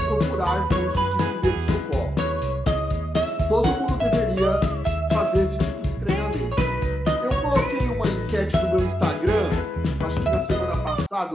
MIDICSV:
0, 0, Header, 1, 6, 480
1, 0, Start_track
1, 0, Key_signature, 4, "major"
1, 0, Tempo, 489796
1, 687, Time_signature, 4, 2, 24, 8
1, 10843, End_track
2, 0, Start_track
2, 0, Title_t, "Clean electric guitar"
2, 0, Program_c, 0, 27
2, 0, Note_on_c, 0, 73, 99
2, 454, Note_off_c, 0, 73, 0
2, 458, Note_on_c, 0, 71, 74
2, 700, Note_off_c, 0, 71, 0
2, 705, Note_on_c, 0, 73, 94
2, 920, Note_off_c, 0, 73, 0
2, 950, Note_on_c, 0, 71, 83
2, 1386, Note_off_c, 0, 71, 0
2, 2144, Note_on_c, 0, 73, 84
2, 2610, Note_off_c, 0, 73, 0
2, 2614, Note_on_c, 0, 75, 103
2, 3088, Note_off_c, 0, 75, 0
2, 3092, Note_on_c, 0, 76, 106
2, 3564, Note_off_c, 0, 76, 0
2, 3567, Note_on_c, 0, 78, 99
2, 3919, Note_off_c, 0, 78, 0
2, 3923, Note_on_c, 0, 76, 101
2, 4282, Note_off_c, 0, 76, 0
2, 4286, Note_on_c, 0, 75, 101
2, 4752, Note_off_c, 0, 75, 0
2, 4756, Note_on_c, 0, 76, 101
2, 4985, Note_off_c, 0, 76, 0
2, 5001, Note_on_c, 0, 76, 101
2, 5966, Note_on_c, 0, 68, 83
2, 5994, Note_off_c, 0, 76, 0
2, 6385, Note_on_c, 0, 73, 61
2, 6392, Note_off_c, 0, 68, 0
2, 6442, Note_on_c, 0, 71, 92
2, 6451, Note_off_c, 0, 73, 0
2, 6923, Note_on_c, 0, 75, 98
2, 6940, Note_off_c, 0, 71, 0
2, 7161, Note_off_c, 0, 75, 0
2, 7165, Note_on_c, 0, 73, 93
2, 7406, Note_on_c, 0, 71, 73
2, 7414, Note_off_c, 0, 73, 0
2, 7906, Note_off_c, 0, 71, 0
2, 7906, Note_on_c, 0, 69, 73
2, 8088, Note_off_c, 0, 69, 0
2, 8369, Note_on_c, 0, 76, 110
2, 9768, Note_off_c, 0, 76, 0
2, 10054, Note_on_c, 0, 76, 95
2, 10274, Note_off_c, 0, 76, 0
2, 10301, Note_on_c, 0, 75, 107
2, 10649, Note_off_c, 0, 75, 0
2, 10653, Note_on_c, 0, 73, 86
2, 10843, Note_off_c, 0, 73, 0
2, 10843, End_track
3, 0, Start_track
3, 0, Title_t, "Upright piano"
3, 0, Program_c, 1, 0
3, 201, Note_on_c, 1, 56, 75
3, 205, Note_on_c, 1, 64, 65
3, 208, Note_on_c, 1, 71, 79
3, 541, Note_off_c, 1, 56, 0
3, 543, Note_off_c, 1, 64, 0
3, 544, Note_off_c, 1, 71, 0
3, 687, Note_on_c, 1, 56, 83
3, 688, Note_on_c, 1, 64, 73
3, 691, Note_on_c, 1, 71, 87
3, 1024, Note_off_c, 1, 56, 0
3, 1025, Note_off_c, 1, 64, 0
3, 1026, Note_off_c, 1, 71, 0
3, 1173, Note_on_c, 1, 56, 69
3, 1175, Note_on_c, 1, 64, 59
3, 1179, Note_on_c, 1, 71, 76
3, 1507, Note_off_c, 1, 56, 0
3, 1508, Note_off_c, 1, 64, 0
3, 1510, Note_off_c, 1, 71, 0
3, 1643, Note_on_c, 1, 56, 84
3, 1647, Note_on_c, 1, 64, 79
3, 1654, Note_on_c, 1, 71, 88
3, 1982, Note_off_c, 1, 56, 0
3, 1984, Note_off_c, 1, 64, 0
3, 1988, Note_off_c, 1, 71, 0
3, 2124, Note_on_c, 1, 64, 66
3, 2125, Note_on_c, 1, 54, 57
3, 2135, Note_on_c, 1, 71, 78
3, 2183, Note_on_c, 1, 56, 67
3, 2184, Note_off_c, 1, 54, 0
3, 2463, Note_off_c, 1, 64, 0
3, 2468, Note_off_c, 1, 71, 0
3, 2493, Note_off_c, 1, 56, 0
3, 2605, Note_on_c, 1, 56, 74
3, 2609, Note_on_c, 1, 64, 67
3, 2616, Note_on_c, 1, 73, 80
3, 2944, Note_off_c, 1, 56, 0
3, 2945, Note_off_c, 1, 64, 0
3, 2949, Note_off_c, 1, 73, 0
3, 3081, Note_on_c, 1, 56, 64
3, 3085, Note_on_c, 1, 63, 49
3, 3092, Note_on_c, 1, 73, 84
3, 3144, Note_off_c, 1, 63, 0
3, 3145, Note_on_c, 1, 64, 63
3, 3422, Note_off_c, 1, 56, 0
3, 3427, Note_off_c, 1, 73, 0
3, 3454, Note_off_c, 1, 64, 0
3, 3563, Note_on_c, 1, 56, 69
3, 3566, Note_on_c, 1, 63, 56
3, 3574, Note_on_c, 1, 73, 78
3, 3625, Note_off_c, 1, 63, 0
3, 3625, Note_on_c, 1, 64, 68
3, 3903, Note_off_c, 1, 56, 0
3, 3909, Note_off_c, 1, 73, 0
3, 3934, Note_off_c, 1, 64, 0
3, 4038, Note_on_c, 1, 56, 78
3, 4043, Note_on_c, 1, 64, 75
3, 4045, Note_on_c, 1, 73, 79
3, 4381, Note_off_c, 1, 56, 0
3, 4383, Note_off_c, 1, 64, 0
3, 4384, Note_off_c, 1, 73, 0
3, 4523, Note_on_c, 1, 56, 70
3, 4526, Note_on_c, 1, 64, 69
3, 4533, Note_on_c, 1, 76, 80
3, 4863, Note_off_c, 1, 56, 0
3, 4865, Note_off_c, 1, 64, 0
3, 4868, Note_off_c, 1, 76, 0
3, 5002, Note_on_c, 1, 56, 68
3, 5009, Note_on_c, 1, 64, 61
3, 5015, Note_on_c, 1, 72, 64
3, 5068, Note_on_c, 1, 73, 80
3, 5070, Note_off_c, 1, 72, 0
3, 5343, Note_off_c, 1, 56, 0
3, 5346, Note_off_c, 1, 64, 0
3, 5375, Note_off_c, 1, 73, 0
3, 5476, Note_on_c, 1, 56, 71
3, 5480, Note_on_c, 1, 64, 68
3, 5487, Note_on_c, 1, 73, 87
3, 5820, Note_off_c, 1, 56, 0
3, 5821, Note_off_c, 1, 64, 0
3, 5825, Note_off_c, 1, 73, 0
3, 5968, Note_on_c, 1, 56, 82
3, 5970, Note_on_c, 1, 64, 74
3, 5976, Note_on_c, 1, 73, 86
3, 6305, Note_off_c, 1, 56, 0
3, 6306, Note_off_c, 1, 64, 0
3, 6309, Note_off_c, 1, 73, 0
3, 6440, Note_on_c, 1, 54, 83
3, 6446, Note_on_c, 1, 63, 78
3, 6449, Note_on_c, 1, 70, 67
3, 6507, Note_off_c, 1, 70, 0
3, 6507, Note_on_c, 1, 71, 92
3, 6781, Note_off_c, 1, 54, 0
3, 6784, Note_off_c, 1, 63, 0
3, 6815, Note_off_c, 1, 71, 0
3, 6920, Note_on_c, 1, 54, 65
3, 6929, Note_on_c, 1, 61, 52
3, 6930, Note_on_c, 1, 71, 75
3, 6986, Note_off_c, 1, 61, 0
3, 6986, Note_on_c, 1, 63, 57
3, 7261, Note_off_c, 1, 54, 0
3, 7266, Note_off_c, 1, 71, 0
3, 7294, Note_off_c, 1, 63, 0
3, 7397, Note_on_c, 1, 54, 75
3, 7400, Note_on_c, 1, 63, 70
3, 7407, Note_on_c, 1, 71, 83
3, 7739, Note_off_c, 1, 54, 0
3, 7741, Note_off_c, 1, 63, 0
3, 7744, Note_off_c, 1, 71, 0
3, 7874, Note_on_c, 1, 54, 79
3, 7883, Note_on_c, 1, 63, 73
3, 7884, Note_on_c, 1, 71, 88
3, 8217, Note_off_c, 1, 54, 0
3, 8222, Note_off_c, 1, 63, 0
3, 8222, Note_off_c, 1, 71, 0
3, 8358, Note_on_c, 1, 56, 73
3, 8360, Note_on_c, 1, 64, 68
3, 8366, Note_on_c, 1, 71, 84
3, 8699, Note_off_c, 1, 56, 0
3, 8700, Note_off_c, 1, 64, 0
3, 8703, Note_off_c, 1, 71, 0
3, 8836, Note_on_c, 1, 56, 74
3, 8840, Note_on_c, 1, 64, 61
3, 8845, Note_on_c, 1, 71, 84
3, 9178, Note_off_c, 1, 56, 0
3, 9180, Note_off_c, 1, 64, 0
3, 9182, Note_off_c, 1, 71, 0
3, 9312, Note_on_c, 1, 56, 82
3, 9317, Note_on_c, 1, 64, 77
3, 9321, Note_on_c, 1, 69, 75
3, 9379, Note_on_c, 1, 71, 89
3, 9381, Note_off_c, 1, 69, 0
3, 9656, Note_off_c, 1, 56, 0
3, 9658, Note_off_c, 1, 64, 0
3, 9689, Note_off_c, 1, 71, 0
3, 9802, Note_on_c, 1, 56, 83
3, 9803, Note_on_c, 1, 64, 83
3, 9805, Note_on_c, 1, 71, 90
3, 10140, Note_off_c, 1, 56, 0
3, 10141, Note_off_c, 1, 64, 0
3, 10142, Note_off_c, 1, 71, 0
3, 10278, Note_on_c, 1, 55, 73
3, 10283, Note_on_c, 1, 64, 84
3, 10286, Note_on_c, 1, 71, 100
3, 10334, Note_on_c, 1, 56, 92
3, 10340, Note_off_c, 1, 55, 0
3, 10621, Note_off_c, 1, 64, 0
3, 10623, Note_off_c, 1, 71, 0
3, 10647, Note_off_c, 1, 56, 0
3, 10760, Note_on_c, 1, 56, 62
3, 10766, Note_on_c, 1, 64, 58
3, 10767, Note_on_c, 1, 71, 66
3, 10843, Note_off_c, 1, 56, 0
3, 10843, Note_off_c, 1, 64, 0
3, 10843, Note_off_c, 1, 71, 0
3, 10843, End_track
4, 0, Start_track
4, 0, Title_t, "Horn section"
4, 0, Program_c, 2, 61
4, 926, Note_on_c, 2, 59, 75
4, 926, Note_on_c, 2, 68, 89
4, 928, Note_on_c, 2, 52, 68
4, 1028, Note_off_c, 2, 59, 0
4, 1029, Note_off_c, 2, 68, 0
4, 1030, Note_off_c, 2, 52, 0
4, 1159, Note_on_c, 2, 52, 88
4, 1159, Note_on_c, 2, 59, 82
4, 1164, Note_on_c, 2, 68, 94
4, 1264, Note_off_c, 2, 52, 0
4, 1265, Note_off_c, 2, 59, 0
4, 1267, Note_off_c, 2, 68, 0
4, 1405, Note_on_c, 2, 59, 88
4, 1405, Note_on_c, 2, 68, 94
4, 1407, Note_on_c, 2, 52, 95
4, 1748, Note_off_c, 2, 59, 0
4, 1749, Note_off_c, 2, 52, 0
4, 1749, Note_off_c, 2, 68, 0
4, 8607, Note_on_c, 2, 52, 80
4, 8608, Note_on_c, 2, 68, 88
4, 8609, Note_on_c, 2, 59, 75
4, 8709, Note_off_c, 2, 52, 0
4, 8710, Note_off_c, 2, 59, 0
4, 8710, Note_off_c, 2, 68, 0
4, 8848, Note_on_c, 2, 68, 91
4, 8853, Note_on_c, 2, 52, 90
4, 8854, Note_on_c, 2, 59, 86
4, 8950, Note_off_c, 2, 68, 0
4, 8953, Note_off_c, 2, 52, 0
4, 8953, Note_off_c, 2, 59, 0
4, 9085, Note_on_c, 2, 68, 104
4, 9086, Note_on_c, 2, 52, 96
4, 9088, Note_on_c, 2, 59, 94
4, 9428, Note_off_c, 2, 52, 0
4, 9428, Note_off_c, 2, 68, 0
4, 9429, Note_off_c, 2, 59, 0
4, 10843, End_track
5, 0, Start_track
5, 0, Title_t, "Fingered electric bass"
5, 0, Program_c, 3, 33
5, 88, Note_on_c, 3, 37, 93
5, 189, Note_off_c, 3, 37, 0
5, 206, Note_on_c, 3, 39, 83
5, 409, Note_off_c, 3, 39, 0
5, 444, Note_on_c, 3, 39, 87
5, 648, Note_off_c, 3, 39, 0
5, 690, Note_on_c, 3, 40, 117
5, 891, Note_off_c, 3, 40, 0
5, 929, Note_on_c, 3, 42, 88
5, 1233, Note_off_c, 3, 42, 0
5, 1406, Note_on_c, 3, 42, 90
5, 1508, Note_off_c, 3, 42, 0
5, 1528, Note_on_c, 3, 40, 82
5, 1731, Note_off_c, 3, 40, 0
5, 1891, Note_on_c, 3, 40, 94
5, 1991, Note_off_c, 3, 40, 0
5, 2006, Note_on_c, 3, 37, 97
5, 2108, Note_off_c, 3, 37, 0
5, 2128, Note_on_c, 3, 39, 79
5, 2331, Note_off_c, 3, 39, 0
5, 2370, Note_on_c, 3, 36, 85
5, 2572, Note_off_c, 3, 36, 0
5, 2610, Note_on_c, 3, 37, 101
5, 2812, Note_off_c, 3, 37, 0
5, 2851, Note_on_c, 3, 39, 83
5, 3155, Note_off_c, 3, 39, 0
5, 3327, Note_on_c, 3, 39, 87
5, 3448, Note_off_c, 3, 39, 0
5, 3448, Note_on_c, 3, 37, 87
5, 3651, Note_off_c, 3, 37, 0
5, 3807, Note_on_c, 3, 37, 87
5, 3910, Note_off_c, 3, 37, 0
5, 3933, Note_on_c, 3, 33, 96
5, 4033, Note_off_c, 3, 33, 0
5, 4055, Note_on_c, 3, 35, 86
5, 4255, Note_off_c, 3, 35, 0
5, 4292, Note_on_c, 3, 36, 79
5, 4494, Note_off_c, 3, 36, 0
5, 4530, Note_on_c, 3, 37, 112
5, 4733, Note_off_c, 3, 37, 0
5, 4769, Note_on_c, 3, 39, 93
5, 5073, Note_off_c, 3, 39, 0
5, 5245, Note_on_c, 3, 39, 87
5, 5371, Note_off_c, 3, 39, 0
5, 5371, Note_on_c, 3, 37, 73
5, 5573, Note_off_c, 3, 37, 0
5, 5726, Note_on_c, 3, 37, 92
5, 5829, Note_off_c, 3, 37, 0
5, 5851, Note_on_c, 3, 35, 93
5, 5952, Note_off_c, 3, 35, 0
5, 5970, Note_on_c, 3, 37, 84
5, 6173, Note_off_c, 3, 37, 0
5, 6213, Note_on_c, 3, 34, 79
5, 6414, Note_off_c, 3, 34, 0
5, 6445, Note_on_c, 3, 35, 117
5, 6649, Note_off_c, 3, 35, 0
5, 6687, Note_on_c, 3, 37, 71
5, 6992, Note_off_c, 3, 37, 0
5, 7164, Note_on_c, 3, 37, 83
5, 7267, Note_off_c, 3, 37, 0
5, 7290, Note_on_c, 3, 35, 84
5, 7492, Note_off_c, 3, 35, 0
5, 7645, Note_on_c, 3, 35, 100
5, 7748, Note_off_c, 3, 35, 0
5, 7767, Note_on_c, 3, 32, 102
5, 7869, Note_off_c, 3, 32, 0
5, 7879, Note_on_c, 3, 33, 91
5, 8085, Note_off_c, 3, 33, 0
5, 8119, Note_on_c, 3, 39, 81
5, 8325, Note_off_c, 3, 39, 0
5, 8367, Note_on_c, 3, 40, 121
5, 8570, Note_off_c, 3, 40, 0
5, 8608, Note_on_c, 3, 42, 84
5, 8911, Note_off_c, 3, 42, 0
5, 9084, Note_on_c, 3, 42, 88
5, 9206, Note_off_c, 3, 42, 0
5, 9206, Note_on_c, 3, 40, 93
5, 9409, Note_off_c, 3, 40, 0
5, 9566, Note_on_c, 3, 40, 85
5, 9667, Note_off_c, 3, 40, 0
5, 9686, Note_on_c, 3, 37, 88
5, 9788, Note_off_c, 3, 37, 0
5, 9807, Note_on_c, 3, 39, 90
5, 10010, Note_off_c, 3, 39, 0
5, 10048, Note_on_c, 3, 39, 80
5, 10148, Note_off_c, 3, 39, 0
5, 10287, Note_on_c, 3, 28, 97
5, 10490, Note_off_c, 3, 28, 0
5, 10526, Note_on_c, 3, 35, 90
5, 10728, Note_off_c, 3, 35, 0
5, 10772, Note_on_c, 3, 40, 97
5, 10843, Note_off_c, 3, 40, 0
5, 10843, End_track
6, 0, Start_track
6, 0, Title_t, "Drums"
6, 201, Note_on_c, 9, 38, 112
6, 205, Note_on_c, 9, 42, 92
6, 299, Note_off_c, 9, 38, 0
6, 303, Note_off_c, 9, 42, 0
6, 447, Note_on_c, 9, 42, 69
6, 545, Note_off_c, 9, 42, 0
6, 690, Note_on_c, 9, 36, 117
6, 690, Note_on_c, 9, 42, 87
6, 692, Note_on_c, 9, 38, 111
6, 788, Note_off_c, 9, 36, 0
6, 788, Note_off_c, 9, 42, 0
6, 790, Note_off_c, 9, 38, 0
6, 927, Note_on_c, 9, 42, 66
6, 929, Note_on_c, 9, 36, 84
6, 1025, Note_off_c, 9, 42, 0
6, 1027, Note_off_c, 9, 36, 0
6, 1167, Note_on_c, 9, 42, 106
6, 1169, Note_on_c, 9, 38, 115
6, 1265, Note_off_c, 9, 42, 0
6, 1267, Note_off_c, 9, 38, 0
6, 1406, Note_on_c, 9, 36, 85
6, 1410, Note_on_c, 9, 42, 70
6, 1504, Note_off_c, 9, 36, 0
6, 1508, Note_off_c, 9, 42, 0
6, 1647, Note_on_c, 9, 42, 104
6, 1650, Note_on_c, 9, 36, 112
6, 1653, Note_on_c, 9, 38, 127
6, 1745, Note_off_c, 9, 42, 0
6, 1748, Note_off_c, 9, 36, 0
6, 1751, Note_off_c, 9, 38, 0
6, 1886, Note_on_c, 9, 42, 84
6, 1889, Note_on_c, 9, 36, 108
6, 1984, Note_off_c, 9, 42, 0
6, 1987, Note_off_c, 9, 36, 0
6, 2126, Note_on_c, 9, 38, 101
6, 2130, Note_on_c, 9, 42, 91
6, 2224, Note_off_c, 9, 38, 0
6, 2228, Note_off_c, 9, 42, 0
6, 2369, Note_on_c, 9, 42, 76
6, 2467, Note_off_c, 9, 42, 0
6, 2610, Note_on_c, 9, 36, 120
6, 2610, Note_on_c, 9, 42, 90
6, 2612, Note_on_c, 9, 38, 107
6, 2708, Note_off_c, 9, 36, 0
6, 2708, Note_off_c, 9, 42, 0
6, 2710, Note_off_c, 9, 38, 0
6, 2846, Note_on_c, 9, 42, 69
6, 2850, Note_on_c, 9, 36, 84
6, 2944, Note_off_c, 9, 42, 0
6, 2948, Note_off_c, 9, 36, 0
6, 3087, Note_on_c, 9, 42, 102
6, 3090, Note_on_c, 9, 38, 127
6, 3185, Note_off_c, 9, 42, 0
6, 3188, Note_off_c, 9, 38, 0
6, 3210, Note_on_c, 9, 38, 40
6, 3308, Note_off_c, 9, 38, 0
6, 3327, Note_on_c, 9, 36, 89
6, 3330, Note_on_c, 9, 42, 76
6, 3425, Note_off_c, 9, 36, 0
6, 3428, Note_off_c, 9, 42, 0
6, 3570, Note_on_c, 9, 42, 92
6, 3572, Note_on_c, 9, 36, 117
6, 3576, Note_on_c, 9, 38, 125
6, 3668, Note_off_c, 9, 42, 0
6, 3670, Note_off_c, 9, 36, 0
6, 3674, Note_off_c, 9, 38, 0
6, 3804, Note_on_c, 9, 42, 80
6, 3810, Note_on_c, 9, 36, 103
6, 3902, Note_off_c, 9, 42, 0
6, 3908, Note_off_c, 9, 36, 0
6, 4045, Note_on_c, 9, 38, 110
6, 4048, Note_on_c, 9, 42, 87
6, 4143, Note_off_c, 9, 38, 0
6, 4146, Note_off_c, 9, 42, 0
6, 4287, Note_on_c, 9, 42, 74
6, 4385, Note_off_c, 9, 42, 0
6, 4529, Note_on_c, 9, 42, 95
6, 4530, Note_on_c, 9, 36, 111
6, 4530, Note_on_c, 9, 38, 115
6, 4627, Note_off_c, 9, 42, 0
6, 4628, Note_off_c, 9, 36, 0
6, 4628, Note_off_c, 9, 38, 0
6, 4767, Note_on_c, 9, 42, 79
6, 4769, Note_on_c, 9, 36, 87
6, 4865, Note_off_c, 9, 42, 0
6, 4867, Note_off_c, 9, 36, 0
6, 5008, Note_on_c, 9, 42, 99
6, 5010, Note_on_c, 9, 38, 117
6, 5106, Note_off_c, 9, 42, 0
6, 5108, Note_off_c, 9, 38, 0
6, 5129, Note_on_c, 9, 38, 41
6, 5227, Note_off_c, 9, 38, 0
6, 5246, Note_on_c, 9, 36, 88
6, 5252, Note_on_c, 9, 42, 73
6, 5344, Note_off_c, 9, 36, 0
6, 5350, Note_off_c, 9, 42, 0
6, 5490, Note_on_c, 9, 42, 97
6, 5491, Note_on_c, 9, 36, 111
6, 5497, Note_on_c, 9, 38, 127
6, 5588, Note_off_c, 9, 42, 0
6, 5589, Note_off_c, 9, 36, 0
6, 5595, Note_off_c, 9, 38, 0
6, 5724, Note_on_c, 9, 42, 75
6, 5728, Note_on_c, 9, 36, 98
6, 5822, Note_off_c, 9, 42, 0
6, 5826, Note_off_c, 9, 36, 0
6, 5964, Note_on_c, 9, 38, 113
6, 5968, Note_on_c, 9, 42, 102
6, 6062, Note_off_c, 9, 38, 0
6, 6066, Note_off_c, 9, 42, 0
6, 6200, Note_on_c, 9, 42, 75
6, 6298, Note_off_c, 9, 42, 0
6, 6446, Note_on_c, 9, 36, 122
6, 6448, Note_on_c, 9, 42, 91
6, 6449, Note_on_c, 9, 38, 127
6, 6544, Note_off_c, 9, 36, 0
6, 6546, Note_off_c, 9, 42, 0
6, 6547, Note_off_c, 9, 38, 0
6, 6684, Note_on_c, 9, 42, 68
6, 6687, Note_on_c, 9, 36, 91
6, 6782, Note_off_c, 9, 42, 0
6, 6785, Note_off_c, 9, 36, 0
6, 6923, Note_on_c, 9, 42, 102
6, 6926, Note_on_c, 9, 38, 105
6, 7021, Note_off_c, 9, 42, 0
6, 7024, Note_off_c, 9, 38, 0
6, 7163, Note_on_c, 9, 36, 89
6, 7165, Note_on_c, 9, 42, 70
6, 7261, Note_off_c, 9, 36, 0
6, 7263, Note_off_c, 9, 42, 0
6, 7406, Note_on_c, 9, 42, 95
6, 7408, Note_on_c, 9, 36, 117
6, 7413, Note_on_c, 9, 38, 121
6, 7504, Note_off_c, 9, 42, 0
6, 7506, Note_off_c, 9, 36, 0
6, 7511, Note_off_c, 9, 38, 0
6, 7645, Note_on_c, 9, 42, 74
6, 7647, Note_on_c, 9, 36, 97
6, 7743, Note_off_c, 9, 42, 0
6, 7745, Note_off_c, 9, 36, 0
6, 7882, Note_on_c, 9, 38, 109
6, 7885, Note_on_c, 9, 42, 92
6, 7980, Note_off_c, 9, 38, 0
6, 7983, Note_off_c, 9, 42, 0
6, 8124, Note_on_c, 9, 42, 84
6, 8222, Note_off_c, 9, 42, 0
6, 8366, Note_on_c, 9, 42, 92
6, 8368, Note_on_c, 9, 36, 122
6, 8368, Note_on_c, 9, 38, 113
6, 8464, Note_off_c, 9, 42, 0
6, 8466, Note_off_c, 9, 36, 0
6, 8466, Note_off_c, 9, 38, 0
6, 8608, Note_on_c, 9, 42, 71
6, 8609, Note_on_c, 9, 36, 90
6, 8706, Note_off_c, 9, 42, 0
6, 8707, Note_off_c, 9, 36, 0
6, 8844, Note_on_c, 9, 42, 115
6, 8847, Note_on_c, 9, 38, 116
6, 8942, Note_off_c, 9, 42, 0
6, 8945, Note_off_c, 9, 38, 0
6, 8965, Note_on_c, 9, 38, 40
6, 9063, Note_off_c, 9, 38, 0
6, 9084, Note_on_c, 9, 36, 94
6, 9088, Note_on_c, 9, 42, 74
6, 9182, Note_off_c, 9, 36, 0
6, 9186, Note_off_c, 9, 42, 0
6, 9326, Note_on_c, 9, 38, 68
6, 9327, Note_on_c, 9, 36, 114
6, 9424, Note_off_c, 9, 38, 0
6, 9425, Note_off_c, 9, 36, 0
6, 9648, Note_on_c, 9, 38, 80
6, 9746, Note_off_c, 9, 38, 0
6, 9805, Note_on_c, 9, 45, 78
6, 9903, Note_off_c, 9, 45, 0
6, 9963, Note_on_c, 9, 43, 101
6, 10061, Note_off_c, 9, 43, 0
6, 10125, Note_on_c, 9, 43, 99
6, 10223, Note_off_c, 9, 43, 0
6, 10286, Note_on_c, 9, 36, 104
6, 10286, Note_on_c, 9, 42, 78
6, 10287, Note_on_c, 9, 38, 108
6, 10384, Note_off_c, 9, 36, 0
6, 10384, Note_off_c, 9, 42, 0
6, 10385, Note_off_c, 9, 38, 0
6, 10522, Note_on_c, 9, 42, 66
6, 10526, Note_on_c, 9, 36, 88
6, 10620, Note_off_c, 9, 42, 0
6, 10624, Note_off_c, 9, 36, 0
6, 10762, Note_on_c, 9, 42, 94
6, 10764, Note_on_c, 9, 38, 108
6, 10843, Note_off_c, 9, 38, 0
6, 10843, Note_off_c, 9, 42, 0
6, 10843, End_track
0, 0, End_of_file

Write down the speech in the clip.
procurar cursos de primeiros socorros. Todo mundo deveria fazer esse tipo de treinamento. Eu coloquei uma enquete no meu Instagram, acho que na semana passada